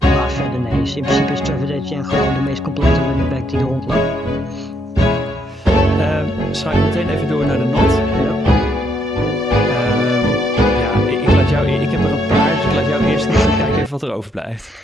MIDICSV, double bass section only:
0, 0, Header, 1, 2, 480
1, 0, Start_track
1, 0, Key_signature, 3, "minor"
1, 0, Tempo, 698487
1, 16, Time_signature, 4, 2, 24, 8
1, 1457, Tempo, 712589
1, 3857, Tempo, 696864
1, 9490, End_track
2, 0, Start_track
2, 0, Title_t, "Double bass section"
2, 0, Program_c, 0, 48
2, 23, Note_on_c, 0, 37, 53
2, 78, Note_off_c, 0, 37, 0
2, 255, Note_on_c, 0, 37, 39
2, 310, Note_off_c, 0, 37, 0
2, 494, Note_on_c, 0, 37, 37
2, 549, Note_off_c, 0, 37, 0
2, 739, Note_on_c, 0, 37, 52
2, 794, Note_off_c, 0, 37, 0
2, 979, Note_on_c, 0, 37, 37
2, 1034, Note_off_c, 0, 37, 0
2, 1455, Note_on_c, 0, 37, 47
2, 1509, Note_off_c, 0, 37, 0
2, 1935, Note_on_c, 0, 28, 43
2, 1989, Note_off_c, 0, 28, 0
2, 2175, Note_on_c, 0, 28, 31
2, 2229, Note_off_c, 0, 28, 0
2, 2418, Note_on_c, 0, 28, 31
2, 2472, Note_off_c, 0, 28, 0
2, 2660, Note_on_c, 0, 28, 45
2, 2714, Note_off_c, 0, 28, 0
2, 2900, Note_on_c, 0, 28, 31
2, 2954, Note_off_c, 0, 28, 0
2, 3376, Note_on_c, 0, 28, 45
2, 3430, Note_off_c, 0, 28, 0
2, 3853, Note_on_c, 0, 30, 70
2, 4078, Note_off_c, 0, 30, 0
2, 4340, Note_on_c, 0, 30, 40
2, 4395, Note_off_c, 0, 30, 0
2, 4582, Note_on_c, 0, 30, 58
2, 4637, Note_off_c, 0, 30, 0
2, 4820, Note_on_c, 0, 30, 43
2, 4875, Note_off_c, 0, 30, 0
2, 5056, Note_on_c, 0, 30, 42
2, 5111, Note_off_c, 0, 30, 0
2, 5296, Note_on_c, 0, 30, 58
2, 5351, Note_off_c, 0, 30, 0
2, 5546, Note_on_c, 0, 30, 41
2, 5602, Note_off_c, 0, 30, 0
2, 5778, Note_on_c, 0, 32, 55
2, 5833, Note_off_c, 0, 32, 0
2, 6266, Note_on_c, 0, 32, 42
2, 6321, Note_off_c, 0, 32, 0
2, 6503, Note_on_c, 0, 32, 59
2, 6558, Note_off_c, 0, 32, 0
2, 6744, Note_on_c, 0, 32, 44
2, 6799, Note_off_c, 0, 32, 0
2, 6986, Note_on_c, 0, 32, 42
2, 7041, Note_off_c, 0, 32, 0
2, 7228, Note_on_c, 0, 32, 60
2, 7283, Note_off_c, 0, 32, 0
2, 7477, Note_on_c, 0, 32, 45
2, 7532, Note_off_c, 0, 32, 0
2, 7708, Note_on_c, 0, 30, 60
2, 7763, Note_off_c, 0, 30, 0
2, 8188, Note_on_c, 0, 30, 48
2, 8243, Note_off_c, 0, 30, 0
2, 8429, Note_on_c, 0, 30, 63
2, 8484, Note_off_c, 0, 30, 0
2, 8665, Note_on_c, 0, 30, 50
2, 8720, Note_off_c, 0, 30, 0
2, 8905, Note_on_c, 0, 30, 48
2, 8960, Note_off_c, 0, 30, 0
2, 9141, Note_on_c, 0, 30, 71
2, 9196, Note_off_c, 0, 30, 0
2, 9376, Note_on_c, 0, 30, 49
2, 9431, Note_off_c, 0, 30, 0
2, 9490, End_track
0, 0, End_of_file